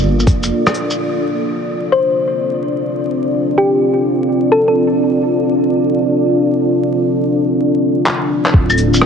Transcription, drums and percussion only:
0.19 shaker soft
0.27 kick loud
0.27 cabasa medium
0.43 cabasa soft
0.43 shaker medium
0.67 cross-stick loud
0.67 claves soft
0.67 shaker soft
0.75 cabasa medium
0.90 shaker medium
8.06 clap medium
8.46 clap medium
8.54 kick loud
8.70 claves medium
8.70 shaker soft
8.78 cabasa medium
8.94 shaker medium
9.01 cross-stick loud

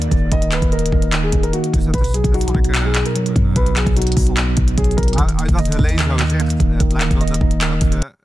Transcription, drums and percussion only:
0.02 closed hi-hat medium
0.11 kick loud
0.11 closed hi-hat medium
0.32 kick loud
0.32 closed hi-hat medium
0.42 closed hi-hat medium
0.52 clap medium
0.52 closed hi-hat medium
0.62 kick loud
0.62 closed hi-hat medium
0.72 closed hi-hat soft
0.79 closed hi-hat medium
0.86 closed hi-hat medium
0.92 kick loud
1.02 closed hi-hat medium
1.12 clap loud
1.12 closed hi-hat medium
1.32 kick medium
1.32 closed hi-hat medium
1.43 closed hi-hat medium
1.53 closed hi-hat medium
1.64 closed hi-hat medium
1.74 kick loud
1.74 closed hi-hat medium
1.94 kick loud
1.94 closed hi-hat medium
2.04 closed hi-hat medium
2.14 closed hi-hat medium
2.24 kick loud
2.24 closed hi-hat medium
2.34 closed hi-hat soft
2.41 closed hi-hat medium
2.48 closed hi-hat medium
2.55 kick medium
2.64 closed hi-hat medium
2.75 clap loud
2.75 closed hi-hat medium
2.94 clap loud
2.94 closed hi-hat medium
3.06 closed hi-hat medium
3.16 closed hi-hat medium
3.26 closed hi-hat medium
3.36 kick loud
3.36 closed hi-hat medium
3.56 kick loud
3.56 closed hi-hat medium
3.66 closed hi-hat medium
3.76 clap loud
3.76 closed hi-hat medium
3.86 kick loud
3.86 closed hi-hat medium
3.97 closed hi-hat medium
4.02 closed hi-hat medium
4.07 closed hi-hat medium
4.12 closed hi-hat medium
4.17 kick loud
4.17 open hi-hat medium
4.27 closed hi-hat medium
4.37 clap loud
4.37 closed hi-hat medium
4.57 kick medium
4.57 closed hi-hat medium
4.68 closed hi-hat medium
4.78 kick medium
4.78 closed hi-hat medium
4.84 closed hi-hat medium
4.91 closed hi-hat soft
4.98 kick loud
4.98 closed hi-hat medium
5.03 closed hi-hat medium
5.08 closed hi-hat medium
5.13 closed hi-hat medium
5.18 kick loud
5.18 closed hi-hat medium
5.29 closed hi-hat medium
5.39 closed hi-hat medium
5.49 kick loud
5.49 closed hi-hat medium
5.59 closed hi-hat soft
5.65 closed hi-hat medium
5.72 closed hi-hat medium
5.79 kick loud
5.89 closed hi-hat medium
5.99 clap loud
5.99 closed hi-hat medium
6.19 clap loud
6.19 closed hi-hat medium
6.30 closed hi-hat medium
6.40 closed hi-hat medium
6.50 closed hi-hat medium
6.60 kick loud
6.60 closed hi-hat medium
6.80 kick loud
6.80 closed hi-hat medium
6.91 closed hi-hat medium
7.00 clap loud
7.00 closed hi-hat medium
7.11 kick medium
7.11 closed hi-hat medium
7.21 closed hi-hat soft
7.28 closed hi-hat medium
7.34 closed hi-hat medium
7.41 kick loud
7.51 closed hi-hat medium
7.61 clap loud
7.61 closed hi-hat medium
7.81 kick medium
7.81 closed hi-hat medium
7.92 closed hi-hat medium

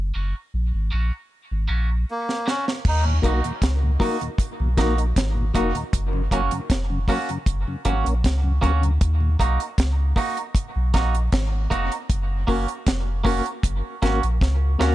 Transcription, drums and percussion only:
2.29 snare medium
2.48 snare medium
2.68 snare medium
2.85 kick loud
2.85 crash loud
3.23 kick medium
3.23 closed hi-hat medium
3.44 closed hi-hat medium
3.62 kick loud
3.62 snare loud
3.62 closed hi-hat medium
4.00 kick loud
4.00 open hi-hat medium
4.21 closed hi-hat soft
4.38 kick loud
4.38 closed hi-hat medium
4.78 kick medium
4.78 snare medium
4.78 closed hi-hat medium
4.98 closed hi-hat medium
5.16 kick loud
5.16 snare loud
5.16 closed hi-hat loud
5.55 kick medium
5.55 closed hi-hat medium
5.75 closed hi-hat medium
5.93 kick loud
5.93 closed hi-hat medium
6.31 kick medium
6.31 closed hi-hat medium
6.51 closed hi-hat medium
6.70 kick loud
6.70 snare loud
6.70 closed hi-hat medium
7.08 kick medium
7.08 open hi-hat medium
7.29 closed hi-hat soft
7.46 kick loud
7.46 closed hi-hat medium
7.85 kick medium
7.85 closed hi-hat medium
8.06 closed hi-hat medium
8.24 kick loud
8.24 snare loud
8.24 closed hi-hat loud
8.63 kick medium
8.63 closed hi-hat medium
8.83 closed hi-hat medium
9.01 kick loud
9.01 closed hi-hat medium
9.39 kick medium
9.39 closed hi-hat medium
9.60 closed hi-hat medium
9.78 kick loud
9.78 snare loud
9.78 closed hi-hat medium
10.16 kick medium
10.16 open hi-hat medium
10.37 closed hi-hat soft
10.55 kick loud
10.55 closed hi-hat medium
10.94 kick medium
10.94 snare medium
10.94 closed hi-hat medium
11.15 closed hi-hat medium
11.32 kick loud
11.32 snare loud
11.32 closed hi-hat medium
11.71 kick medium
11.71 closed hi-hat medium
11.92 closed hi-hat medium
12.10 kick loud
12.10 closed hi-hat medium
12.48 kick medium
12.48 open hi-hat medium
12.68 closed hi-hat medium
12.86 kick loud
12.86 snare loud
12.86 closed hi-hat medium
13.25 kick loud
13.25 open hi-hat medium
13.46 closed hi-hat soft
13.63 kick loud
13.63 closed hi-hat medium
14.03 kick loud
14.03 snare medium
14.03 closed hi-hat medium
14.23 closed hi-hat medium
14.41 kick loud
14.41 snare medium
14.81 snare medium

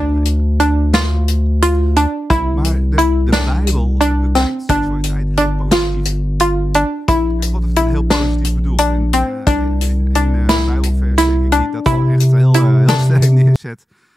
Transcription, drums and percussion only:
0.25 closed hi-hat soft
0.60 closed hi-hat soft
0.93 snare medium
0.93 closed hi-hat medium
1.28 closed hi-hat medium
1.62 closed hi-hat medium
1.96 closed hi-hat soft
2.30 kick medium
2.30 closed hi-hat medium
2.65 closed hi-hat medium
2.99 closed hi-hat medium
3.32 snare medium
3.32 closed hi-hat medium
3.67 closed hi-hat medium
4.01 closed hi-hat medium
4.35 snare soft
4.35 closed hi-hat soft
4.69 kick medium
4.69 closed hi-hat medium
5.04 closed hi-hat medium
5.37 closed hi-hat soft
5.71 snare medium
5.71 closed hi-hat medium
6.05 closed hi-hat soft
6.40 closed hi-hat medium
6.74 closed hi-hat soft
7.08 kick medium
7.08 closed hi-hat medium
7.42 closed hi-hat medium
7.76 closed hi-hat medium
8.10 snare loud
8.10 closed hi-hat medium
8.44 closed hi-hat soft
8.78 closed hi-hat medium
9.13 closed hi-hat medium
9.46 kick medium
9.46 closed hi-hat medium
9.81 closed hi-hat soft
10.15 closed hi-hat medium
10.49 snare loud
10.49 closed hi-hat medium
10.83 closed hi-hat soft
11.18 snare soft
11.18 closed hi-hat medium
11.52 closed hi-hat soft
11.86 kick medium
11.86 closed hi-hat medium
12.20 closed hi-hat medium
12.54 closed hi-hat soft
12.88 snare medium
12.88 closed hi-hat medium
13.22 closed hi-hat soft

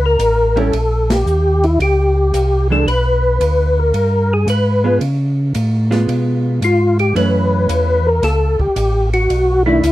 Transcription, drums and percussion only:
0.19 hi-hat pedal soft
0.19 ride medium
0.57 ride soft
0.73 ride medium
1.10 snare medium
1.10 ride medium
1.27 hi-hat pedal soft
1.63 ride soft
1.80 ride medium
2.34 hi-hat pedal medium
2.34 ride medium
2.88 ride medium
3.41 hi-hat pedal medium
3.41 ride medium
3.94 ride medium
4.48 hi-hat pedal medium
4.48 ride medium
5.01 ride medium
5.54 hi-hat pedal soft
5.54 ride medium
5.92 snare soft
5.92 ride soft
6.09 ride medium
6.62 hi-hat pedal medium
6.62 ride medium
6.99 ride soft
7.16 ride medium
7.69 hi-hat pedal medium
7.69 ride medium
8.23 snare soft
8.23 ride medium
8.59 kick medium
8.76 hi-hat pedal medium
8.76 ride medium
9.13 ride soft
9.30 ride medium
9.84 hi-hat pedal medium
9.84 ride medium

